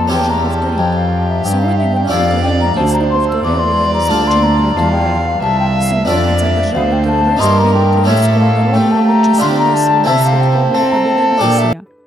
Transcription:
0.00 0.14 F2 soft
0.00 0.12 A5 medium
0.08 2.06 C#4 soft
0.08 2.07 G4 soft
0.08 2.08 A4 soft
0.12 0.75 E2 soft
0.12 0.79 E2 medium
0.12 2.13 G4 medium
0.12 0.31 G5 medium
0.30 0.46 A#5 medium
0.44 0.80 A5 medium
0.78 1.45 F2 soft
0.78 1.41 F2 soft
0.78 0.95 G5 medium
0.96 1.31 F5 medium
1.29 1.46 E5 medium
1.45 2.08 G2 soft
1.45 2.11 G2 soft
1.45 1.61 G5 medium
1.61 1.78 F5 medium
1.78 1.95 E5 medium
1.95 2.01 G5 medium
2.08 2.77 F2 medium
2.08 4.06 D4 soft
2.08 4.06 F4 soft
2.08 4.07 A4 soft
2.08 2.79 D5 medium
2.08 2.43 F5 medium
2.12 2.75 F2 soft
2.44 2.50 G5 medium
2.61 2.76 A#5 medium
2.76 3.44 D2 medium
2.76 3.41 D2 soft
2.76 3.46 C5 medium
2.76 2.93 A5 medium
2.94 3.00 A#5 medium
3.10 3.28 C6 medium
3.28 3.43 E6 medium
3.44 4.13 E2 soft
3.44 4.08 E2 soft
3.44 4.79 D5 medium
3.44 3.61 D6 medium
3.59 3.93 C6 medium
3.94 4.11 A#5 medium
4.08 4.77 D2 medium
4.08 6.04 D4 soft
4.08 6.05 F4 soft
4.08 6.05 A4 soft
4.08 4.29 A5 medium
4.12 4.74 D2 soft
4.27 4.45 C6 medium
4.43 4.77 A#5 medium
4.75 5.42 E2 medium
4.75 5.40 E2 soft
4.75 5.42 F5 medium
4.75 4.92 A5 medium
4.92 5.29 G5 medium
5.28 5.41 F5 medium
5.42 6.05 C2 soft
5.42 6.08 C2 soft
5.42 6.08 E5 medium
5.42 5.59 A5 medium
5.60 5.66 G5 medium
5.76 5.95 F5 medium
5.93 6.10 E5 medium
6.05 7.36 D4 soft
6.05 7.36 F4 soft
6.05 7.37 A4 soft
6.05 6.43 D5 medium
6.09 6.72 F2 medium
6.09 6.72 F2 soft
6.09 6.75 D5 medium
6.41 6.73 E5 medium
6.74 7.38 D2 soft
6.74 7.41 D2 medium
6.74 7.43 C5 medium
6.74 6.94 F5 medium
6.92 7.07 G5 medium
7.07 7.42 A5 medium
7.37 8.04 A#3 soft
7.37 8.05 D#4 soft
7.37 8.06 G4 soft
7.37 7.60 C6 medium
7.41 8.04 G2 soft
7.41 8.11 G2 medium
7.41 8.08 A#4 medium
7.59 7.74 A#5 medium
7.74 8.07 G5 medium
8.04 8.73 A3 soft
8.04 9.36 C#4 soft
8.04 9.37 G4 soft
8.04 8.40 E5 medium
8.08 8.70 A2 soft
8.08 8.77 A2 medium
8.08 8.77 A4 medium
8.40 8.74 F5 medium
8.73 9.36 A3 medium
8.73 9.44 A3 medium
8.73 10.07 G4 medium
8.73 8.93 G5 medium
8.92 9.07 A5 medium
9.07 9.40 A#5 medium
9.37 10.04 A3 soft
9.37 10.04 D4 soft
9.37 10.05 F4 soft
9.37 9.47 C6 medium
9.41 10.04 D3 soft
9.41 10.08 D3 medium
9.59 9.76 A#5 medium
9.74 10.09 A5 medium
10.04 10.73 C4 soft
10.04 11.36 E4 soft
10.04 11.37 A4 soft
10.04 10.76 C5 medium
10.04 10.24 E5 medium
10.08 10.70 C3 soft
10.08 10.73 C3 medium
10.25 10.42 F5 medium
10.41 10.76 G5 medium
10.75 11.38 C4 soft
10.75 11.41 C4 medium
10.75 11.73 A4 medium
10.75 10.94 A5 medium
10.92 11.07 A#5 medium
11.07 11.43 A5 medium
11.38 11.73 D4 soft
11.38 11.73 G4 soft
11.38 11.73 D5 soft
11.38 11.60 G5 medium
11.42 11.73 A#2 soft
11.59 11.73 E5 medium

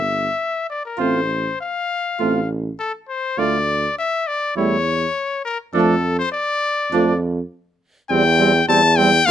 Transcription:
0.00 0.29 G1 medium
0.00 0.68 E5 medium
0.70 0.85 D5 medium
0.85 1.00 A#4 medium
0.97 1.51 A1 medium
0.97 1.21 A3 medium
0.97 1.21 C4 medium
0.97 1.20 F4 medium
0.97 1.60 C5 medium
1.61 2.49 F5 medium
2.19 2.70 A1 medium
2.19 2.41 A3 medium
2.19 2.42 C4 medium
2.19 2.40 F4 medium
2.79 2.93 A4 medium
3.09 3.40 C5 medium
3.37 3.88 D2 medium
3.37 3.59 A3 medium
3.37 3.60 A3 medium
3.37 3.59 F4 medium
3.37 3.98 D5 medium
3.99 4.29 E5 medium
4.27 4.57 D5 medium
4.56 5.06 E2 medium
4.56 4.77 G3 medium
4.56 4.78 A3 medium
4.56 4.77 E4 medium
4.56 5.44 C#5 medium
5.45 5.58 A#4 medium
5.74 6.23 F2 medium
5.74 5.95 F3 medium
5.74 5.95 A3 medium
5.74 5.94 D4 medium
5.74 6.17 A4 medium
6.19 6.32 C5 medium
6.33 7.20 D5 medium
6.92 7.42 F2 medium
6.92 7.13 F3 medium
6.92 7.13 A3 medium
6.92 7.13 D4 medium
8.10 8.62 E2 medium
8.10 8.23 G3 medium
8.10 8.24 G3 medium
8.10 8.23 C4 medium
8.10 8.64 G5 loud
8.39 8.52 G3 medium
8.39 8.53 G3 medium
8.39 8.53 C4 medium
8.68 9.20 E2 medium
8.68 8.82 G3 medium
8.68 8.82 C4 medium
8.68 8.99 A5 loud
8.97 9.12 G3 medium
8.97 9.11 C4 medium
8.97 9.28 G5 loud
9.26 9.30 D2 medium
9.26 9.30 D3 medium
9.26 9.30 A#3 medium
9.26 9.30 F4 medium
9.26 9.30 F5 loud

